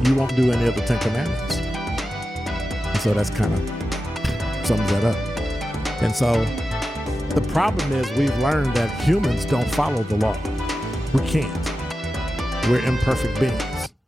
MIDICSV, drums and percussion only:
0, 0, Header, 1, 2, 480
1, 0, Start_track
1, 0, Key_signature, 1, "major"
1, 0, Tempo, 483871
1, 1487, Time_signature, 4, 2, 24, 8
1, 13750, End_track
2, 0, Start_track
2, 0, Title_t, "Drums"
2, 47, Note_on_c, 9, 54, 65
2, 48, Note_on_c, 9, 56, 66
2, 49, Note_on_c, 9, 38, 106
2, 49, Note_on_c, 9, 42, 78
2, 147, Note_off_c, 9, 54, 0
2, 147, Note_off_c, 9, 56, 0
2, 148, Note_off_c, 9, 38, 0
2, 148, Note_off_c, 9, 42, 0
2, 177, Note_on_c, 9, 42, 55
2, 277, Note_off_c, 9, 42, 0
2, 289, Note_on_c, 9, 42, 78
2, 388, Note_off_c, 9, 42, 0
2, 422, Note_on_c, 9, 42, 59
2, 521, Note_off_c, 9, 42, 0
2, 524, Note_on_c, 9, 56, 74
2, 525, Note_on_c, 9, 36, 88
2, 526, Note_on_c, 9, 42, 92
2, 623, Note_off_c, 9, 56, 0
2, 624, Note_off_c, 9, 36, 0
2, 626, Note_off_c, 9, 42, 0
2, 659, Note_on_c, 9, 42, 51
2, 758, Note_off_c, 9, 42, 0
2, 768, Note_on_c, 9, 36, 94
2, 768, Note_on_c, 9, 42, 76
2, 867, Note_off_c, 9, 36, 0
2, 868, Note_off_c, 9, 42, 0
2, 898, Note_on_c, 9, 42, 59
2, 997, Note_off_c, 9, 42, 0
2, 1003, Note_on_c, 9, 42, 88
2, 1005, Note_on_c, 9, 38, 116
2, 1005, Note_on_c, 9, 56, 73
2, 1007, Note_on_c, 9, 54, 67
2, 1102, Note_off_c, 9, 42, 0
2, 1104, Note_off_c, 9, 38, 0
2, 1104, Note_off_c, 9, 56, 0
2, 1106, Note_off_c, 9, 54, 0
2, 1137, Note_on_c, 9, 42, 46
2, 1236, Note_off_c, 9, 42, 0
2, 1246, Note_on_c, 9, 42, 62
2, 1247, Note_on_c, 9, 36, 90
2, 1345, Note_off_c, 9, 42, 0
2, 1346, Note_off_c, 9, 36, 0
2, 1378, Note_on_c, 9, 42, 53
2, 1477, Note_off_c, 9, 42, 0
2, 1487, Note_on_c, 9, 36, 97
2, 1487, Note_on_c, 9, 42, 88
2, 1488, Note_on_c, 9, 56, 74
2, 1586, Note_off_c, 9, 36, 0
2, 1587, Note_off_c, 9, 42, 0
2, 1587, Note_off_c, 9, 56, 0
2, 1618, Note_on_c, 9, 42, 49
2, 1717, Note_off_c, 9, 42, 0
2, 1727, Note_on_c, 9, 42, 67
2, 1827, Note_off_c, 9, 42, 0
2, 1856, Note_on_c, 9, 42, 44
2, 1858, Note_on_c, 9, 36, 92
2, 1955, Note_off_c, 9, 42, 0
2, 1957, Note_off_c, 9, 36, 0
2, 1964, Note_on_c, 9, 54, 66
2, 1964, Note_on_c, 9, 56, 65
2, 1966, Note_on_c, 9, 38, 106
2, 1966, Note_on_c, 9, 42, 76
2, 2064, Note_off_c, 9, 54, 0
2, 2064, Note_off_c, 9, 56, 0
2, 2065, Note_off_c, 9, 38, 0
2, 2065, Note_off_c, 9, 42, 0
2, 2095, Note_on_c, 9, 42, 51
2, 2194, Note_off_c, 9, 42, 0
2, 2207, Note_on_c, 9, 42, 78
2, 2306, Note_off_c, 9, 42, 0
2, 2342, Note_on_c, 9, 42, 54
2, 2441, Note_off_c, 9, 42, 0
2, 2443, Note_on_c, 9, 36, 89
2, 2443, Note_on_c, 9, 56, 72
2, 2446, Note_on_c, 9, 42, 93
2, 2542, Note_off_c, 9, 56, 0
2, 2543, Note_off_c, 9, 36, 0
2, 2545, Note_off_c, 9, 42, 0
2, 2577, Note_on_c, 9, 42, 54
2, 2677, Note_off_c, 9, 42, 0
2, 2685, Note_on_c, 9, 42, 73
2, 2686, Note_on_c, 9, 36, 99
2, 2784, Note_off_c, 9, 42, 0
2, 2785, Note_off_c, 9, 36, 0
2, 2816, Note_on_c, 9, 42, 62
2, 2915, Note_off_c, 9, 42, 0
2, 2922, Note_on_c, 9, 42, 95
2, 2924, Note_on_c, 9, 38, 119
2, 2925, Note_on_c, 9, 56, 75
2, 2926, Note_on_c, 9, 54, 64
2, 3021, Note_off_c, 9, 42, 0
2, 3023, Note_off_c, 9, 38, 0
2, 3024, Note_off_c, 9, 56, 0
2, 3025, Note_off_c, 9, 54, 0
2, 3056, Note_on_c, 9, 42, 47
2, 3155, Note_off_c, 9, 42, 0
2, 3166, Note_on_c, 9, 36, 94
2, 3167, Note_on_c, 9, 42, 61
2, 3265, Note_off_c, 9, 36, 0
2, 3266, Note_off_c, 9, 42, 0
2, 3297, Note_on_c, 9, 42, 51
2, 3396, Note_off_c, 9, 42, 0
2, 3404, Note_on_c, 9, 42, 89
2, 3405, Note_on_c, 9, 36, 102
2, 3409, Note_on_c, 9, 56, 74
2, 3503, Note_off_c, 9, 42, 0
2, 3504, Note_off_c, 9, 36, 0
2, 3508, Note_off_c, 9, 56, 0
2, 3536, Note_on_c, 9, 42, 51
2, 3635, Note_off_c, 9, 42, 0
2, 3645, Note_on_c, 9, 42, 71
2, 3744, Note_off_c, 9, 42, 0
2, 3775, Note_on_c, 9, 42, 44
2, 3777, Note_on_c, 9, 36, 92
2, 3874, Note_off_c, 9, 42, 0
2, 3876, Note_off_c, 9, 36, 0
2, 3884, Note_on_c, 9, 54, 66
2, 3886, Note_on_c, 9, 38, 102
2, 3886, Note_on_c, 9, 42, 79
2, 3886, Note_on_c, 9, 56, 67
2, 3983, Note_off_c, 9, 54, 0
2, 3985, Note_off_c, 9, 38, 0
2, 3985, Note_off_c, 9, 42, 0
2, 3985, Note_off_c, 9, 56, 0
2, 4014, Note_on_c, 9, 42, 54
2, 4113, Note_off_c, 9, 42, 0
2, 4126, Note_on_c, 9, 42, 76
2, 4225, Note_off_c, 9, 42, 0
2, 4259, Note_on_c, 9, 42, 56
2, 4358, Note_off_c, 9, 42, 0
2, 4363, Note_on_c, 9, 36, 96
2, 4366, Note_on_c, 9, 42, 93
2, 4366, Note_on_c, 9, 56, 72
2, 4463, Note_off_c, 9, 36, 0
2, 4465, Note_off_c, 9, 42, 0
2, 4465, Note_off_c, 9, 56, 0
2, 4498, Note_on_c, 9, 42, 49
2, 4597, Note_off_c, 9, 42, 0
2, 4606, Note_on_c, 9, 36, 94
2, 4608, Note_on_c, 9, 42, 76
2, 4706, Note_off_c, 9, 36, 0
2, 4707, Note_off_c, 9, 42, 0
2, 4736, Note_on_c, 9, 42, 59
2, 4835, Note_off_c, 9, 42, 0
2, 4842, Note_on_c, 9, 42, 96
2, 4844, Note_on_c, 9, 38, 113
2, 4846, Note_on_c, 9, 54, 65
2, 4847, Note_on_c, 9, 56, 69
2, 4941, Note_off_c, 9, 42, 0
2, 4943, Note_off_c, 9, 38, 0
2, 4945, Note_off_c, 9, 54, 0
2, 4946, Note_off_c, 9, 56, 0
2, 4976, Note_on_c, 9, 42, 47
2, 5075, Note_off_c, 9, 42, 0
2, 5086, Note_on_c, 9, 36, 91
2, 5086, Note_on_c, 9, 42, 60
2, 5185, Note_off_c, 9, 36, 0
2, 5186, Note_off_c, 9, 42, 0
2, 5217, Note_on_c, 9, 42, 49
2, 5316, Note_off_c, 9, 42, 0
2, 5326, Note_on_c, 9, 36, 100
2, 5327, Note_on_c, 9, 42, 93
2, 5327, Note_on_c, 9, 56, 71
2, 5426, Note_off_c, 9, 36, 0
2, 5426, Note_off_c, 9, 42, 0
2, 5427, Note_off_c, 9, 56, 0
2, 5458, Note_on_c, 9, 42, 49
2, 5557, Note_off_c, 9, 42, 0
2, 5565, Note_on_c, 9, 42, 67
2, 5665, Note_off_c, 9, 42, 0
2, 5696, Note_on_c, 9, 42, 46
2, 5697, Note_on_c, 9, 36, 92
2, 5795, Note_off_c, 9, 42, 0
2, 5797, Note_off_c, 9, 36, 0
2, 5805, Note_on_c, 9, 54, 69
2, 5806, Note_on_c, 9, 56, 68
2, 5807, Note_on_c, 9, 38, 115
2, 5807, Note_on_c, 9, 42, 77
2, 5904, Note_off_c, 9, 54, 0
2, 5905, Note_off_c, 9, 56, 0
2, 5906, Note_off_c, 9, 38, 0
2, 5906, Note_off_c, 9, 42, 0
2, 5936, Note_on_c, 9, 42, 53
2, 6035, Note_off_c, 9, 42, 0
2, 6047, Note_on_c, 9, 42, 78
2, 6146, Note_off_c, 9, 42, 0
2, 6182, Note_on_c, 9, 42, 56
2, 6281, Note_off_c, 9, 42, 0
2, 6284, Note_on_c, 9, 36, 91
2, 6284, Note_on_c, 9, 56, 78
2, 6287, Note_on_c, 9, 42, 97
2, 6383, Note_off_c, 9, 36, 0
2, 6384, Note_off_c, 9, 56, 0
2, 6386, Note_off_c, 9, 42, 0
2, 6419, Note_on_c, 9, 42, 50
2, 6518, Note_off_c, 9, 42, 0
2, 6527, Note_on_c, 9, 36, 98
2, 6528, Note_on_c, 9, 42, 75
2, 6626, Note_off_c, 9, 36, 0
2, 6627, Note_off_c, 9, 42, 0
2, 6659, Note_on_c, 9, 42, 56
2, 6758, Note_off_c, 9, 42, 0
2, 6764, Note_on_c, 9, 42, 88
2, 6766, Note_on_c, 9, 38, 118
2, 6766, Note_on_c, 9, 56, 70
2, 6769, Note_on_c, 9, 54, 65
2, 6864, Note_off_c, 9, 42, 0
2, 6865, Note_off_c, 9, 56, 0
2, 6866, Note_off_c, 9, 38, 0
2, 6868, Note_off_c, 9, 54, 0
2, 6898, Note_on_c, 9, 42, 48
2, 6997, Note_off_c, 9, 42, 0
2, 7007, Note_on_c, 9, 36, 89
2, 7007, Note_on_c, 9, 46, 62
2, 7106, Note_off_c, 9, 36, 0
2, 7106, Note_off_c, 9, 46, 0
2, 7139, Note_on_c, 9, 42, 49
2, 7238, Note_off_c, 9, 42, 0
2, 7247, Note_on_c, 9, 36, 102
2, 7247, Note_on_c, 9, 42, 90
2, 7248, Note_on_c, 9, 56, 73
2, 7346, Note_off_c, 9, 36, 0
2, 7346, Note_off_c, 9, 42, 0
2, 7347, Note_off_c, 9, 56, 0
2, 7380, Note_on_c, 9, 42, 52
2, 7479, Note_off_c, 9, 42, 0
2, 7488, Note_on_c, 9, 42, 71
2, 7587, Note_off_c, 9, 42, 0
2, 7618, Note_on_c, 9, 42, 44
2, 7619, Note_on_c, 9, 36, 96
2, 7718, Note_off_c, 9, 36, 0
2, 7718, Note_off_c, 9, 42, 0
2, 7726, Note_on_c, 9, 56, 67
2, 7728, Note_on_c, 9, 54, 67
2, 7729, Note_on_c, 9, 42, 77
2, 7730, Note_on_c, 9, 38, 113
2, 7825, Note_off_c, 9, 56, 0
2, 7827, Note_off_c, 9, 54, 0
2, 7829, Note_off_c, 9, 38, 0
2, 7829, Note_off_c, 9, 42, 0
2, 7859, Note_on_c, 9, 42, 53
2, 7958, Note_off_c, 9, 42, 0
2, 7969, Note_on_c, 9, 42, 78
2, 8068, Note_off_c, 9, 42, 0
2, 8102, Note_on_c, 9, 42, 56
2, 8201, Note_off_c, 9, 42, 0
2, 8205, Note_on_c, 9, 36, 88
2, 8205, Note_on_c, 9, 56, 80
2, 8208, Note_on_c, 9, 42, 90
2, 8304, Note_off_c, 9, 36, 0
2, 8305, Note_off_c, 9, 56, 0
2, 8307, Note_off_c, 9, 42, 0
2, 8338, Note_on_c, 9, 42, 53
2, 8438, Note_off_c, 9, 42, 0
2, 8447, Note_on_c, 9, 36, 98
2, 8447, Note_on_c, 9, 42, 76
2, 8546, Note_off_c, 9, 36, 0
2, 8546, Note_off_c, 9, 42, 0
2, 8577, Note_on_c, 9, 42, 61
2, 8676, Note_off_c, 9, 42, 0
2, 8683, Note_on_c, 9, 42, 96
2, 8685, Note_on_c, 9, 38, 120
2, 8686, Note_on_c, 9, 56, 71
2, 8688, Note_on_c, 9, 54, 66
2, 8783, Note_off_c, 9, 42, 0
2, 8785, Note_off_c, 9, 38, 0
2, 8785, Note_off_c, 9, 56, 0
2, 8787, Note_off_c, 9, 54, 0
2, 8818, Note_on_c, 9, 42, 50
2, 8917, Note_off_c, 9, 42, 0
2, 8927, Note_on_c, 9, 36, 95
2, 8927, Note_on_c, 9, 42, 63
2, 9026, Note_off_c, 9, 36, 0
2, 9026, Note_off_c, 9, 42, 0
2, 9059, Note_on_c, 9, 42, 52
2, 9158, Note_off_c, 9, 42, 0
2, 9167, Note_on_c, 9, 36, 102
2, 9167, Note_on_c, 9, 42, 88
2, 9169, Note_on_c, 9, 56, 75
2, 9266, Note_off_c, 9, 42, 0
2, 9267, Note_off_c, 9, 36, 0
2, 9268, Note_off_c, 9, 56, 0
2, 9299, Note_on_c, 9, 42, 49
2, 9398, Note_off_c, 9, 42, 0
2, 9408, Note_on_c, 9, 42, 70
2, 9507, Note_off_c, 9, 42, 0
2, 9537, Note_on_c, 9, 42, 45
2, 9539, Note_on_c, 9, 36, 95
2, 9636, Note_off_c, 9, 42, 0
2, 9638, Note_off_c, 9, 36, 0
2, 9646, Note_on_c, 9, 56, 71
2, 9647, Note_on_c, 9, 54, 65
2, 9648, Note_on_c, 9, 42, 77
2, 9649, Note_on_c, 9, 38, 108
2, 9745, Note_off_c, 9, 56, 0
2, 9746, Note_off_c, 9, 54, 0
2, 9747, Note_off_c, 9, 42, 0
2, 9748, Note_off_c, 9, 38, 0
2, 9778, Note_on_c, 9, 42, 53
2, 9877, Note_off_c, 9, 42, 0
2, 9888, Note_on_c, 9, 42, 78
2, 9987, Note_off_c, 9, 42, 0
2, 10022, Note_on_c, 9, 42, 58
2, 10121, Note_off_c, 9, 42, 0
2, 10125, Note_on_c, 9, 36, 91
2, 10125, Note_on_c, 9, 56, 78
2, 10127, Note_on_c, 9, 42, 91
2, 10224, Note_off_c, 9, 36, 0
2, 10224, Note_off_c, 9, 56, 0
2, 10226, Note_off_c, 9, 42, 0
2, 10259, Note_on_c, 9, 42, 51
2, 10359, Note_off_c, 9, 42, 0
2, 10368, Note_on_c, 9, 36, 100
2, 10369, Note_on_c, 9, 42, 74
2, 10467, Note_off_c, 9, 36, 0
2, 10468, Note_off_c, 9, 42, 0
2, 10499, Note_on_c, 9, 42, 60
2, 10598, Note_off_c, 9, 42, 0
2, 10605, Note_on_c, 9, 42, 97
2, 10607, Note_on_c, 9, 38, 110
2, 10607, Note_on_c, 9, 56, 71
2, 10609, Note_on_c, 9, 54, 64
2, 10704, Note_off_c, 9, 42, 0
2, 10706, Note_off_c, 9, 38, 0
2, 10706, Note_off_c, 9, 56, 0
2, 10708, Note_off_c, 9, 54, 0
2, 10738, Note_on_c, 9, 42, 49
2, 10837, Note_off_c, 9, 42, 0
2, 10847, Note_on_c, 9, 36, 95
2, 10847, Note_on_c, 9, 42, 61
2, 10946, Note_off_c, 9, 36, 0
2, 10946, Note_off_c, 9, 42, 0
2, 10979, Note_on_c, 9, 42, 51
2, 11078, Note_off_c, 9, 42, 0
2, 11087, Note_on_c, 9, 36, 98
2, 11087, Note_on_c, 9, 42, 98
2, 11089, Note_on_c, 9, 56, 73
2, 11186, Note_off_c, 9, 42, 0
2, 11187, Note_off_c, 9, 36, 0
2, 11188, Note_off_c, 9, 56, 0
2, 11219, Note_on_c, 9, 42, 52
2, 11318, Note_off_c, 9, 42, 0
2, 11328, Note_on_c, 9, 42, 70
2, 11428, Note_off_c, 9, 42, 0
2, 11458, Note_on_c, 9, 42, 45
2, 11459, Note_on_c, 9, 36, 92
2, 11557, Note_off_c, 9, 42, 0
2, 11558, Note_off_c, 9, 36, 0
2, 11567, Note_on_c, 9, 54, 68
2, 11567, Note_on_c, 9, 56, 68
2, 11568, Note_on_c, 9, 42, 76
2, 11569, Note_on_c, 9, 38, 108
2, 11666, Note_off_c, 9, 54, 0
2, 11666, Note_off_c, 9, 56, 0
2, 11667, Note_off_c, 9, 42, 0
2, 11668, Note_off_c, 9, 38, 0
2, 11697, Note_on_c, 9, 42, 55
2, 11796, Note_off_c, 9, 42, 0
2, 11808, Note_on_c, 9, 42, 81
2, 11908, Note_off_c, 9, 42, 0
2, 11942, Note_on_c, 9, 42, 60
2, 12041, Note_off_c, 9, 42, 0
2, 12045, Note_on_c, 9, 36, 96
2, 12047, Note_on_c, 9, 42, 95
2, 12047, Note_on_c, 9, 56, 78
2, 12144, Note_off_c, 9, 36, 0
2, 12146, Note_off_c, 9, 56, 0
2, 12147, Note_off_c, 9, 42, 0
2, 12181, Note_on_c, 9, 42, 51
2, 12280, Note_off_c, 9, 42, 0
2, 12288, Note_on_c, 9, 36, 98
2, 12288, Note_on_c, 9, 42, 73
2, 12387, Note_off_c, 9, 36, 0
2, 12387, Note_off_c, 9, 42, 0
2, 12419, Note_on_c, 9, 42, 57
2, 12518, Note_off_c, 9, 42, 0
2, 12525, Note_on_c, 9, 56, 75
2, 12526, Note_on_c, 9, 42, 87
2, 12527, Note_on_c, 9, 38, 115
2, 12530, Note_on_c, 9, 54, 68
2, 12624, Note_off_c, 9, 56, 0
2, 12625, Note_off_c, 9, 42, 0
2, 12627, Note_off_c, 9, 38, 0
2, 12629, Note_off_c, 9, 54, 0
2, 12660, Note_on_c, 9, 42, 51
2, 12759, Note_off_c, 9, 42, 0
2, 12768, Note_on_c, 9, 36, 91
2, 12768, Note_on_c, 9, 42, 64
2, 12867, Note_off_c, 9, 36, 0
2, 12867, Note_off_c, 9, 42, 0
2, 12900, Note_on_c, 9, 42, 51
2, 12999, Note_off_c, 9, 42, 0
2, 13007, Note_on_c, 9, 56, 76
2, 13008, Note_on_c, 9, 36, 104
2, 13008, Note_on_c, 9, 42, 95
2, 13106, Note_off_c, 9, 56, 0
2, 13107, Note_off_c, 9, 36, 0
2, 13107, Note_off_c, 9, 42, 0
2, 13140, Note_on_c, 9, 42, 51
2, 13239, Note_off_c, 9, 42, 0
2, 13248, Note_on_c, 9, 42, 72
2, 13347, Note_off_c, 9, 42, 0
2, 13379, Note_on_c, 9, 36, 96
2, 13379, Note_on_c, 9, 42, 46
2, 13479, Note_off_c, 9, 36, 0
2, 13479, Note_off_c, 9, 42, 0
2, 13485, Note_on_c, 9, 56, 71
2, 13488, Note_on_c, 9, 54, 65
2, 13489, Note_on_c, 9, 42, 79
2, 13490, Note_on_c, 9, 38, 110
2, 13584, Note_off_c, 9, 56, 0
2, 13587, Note_off_c, 9, 54, 0
2, 13588, Note_off_c, 9, 42, 0
2, 13589, Note_off_c, 9, 38, 0
2, 13617, Note_on_c, 9, 42, 55
2, 13716, Note_off_c, 9, 42, 0
2, 13750, End_track
0, 0, End_of_file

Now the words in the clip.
you won't do any of the Ten Commandments. And so that's kind of sums that up. And so the problem is we've learned that humans don't follow the law. We can't. We're imperfect beings.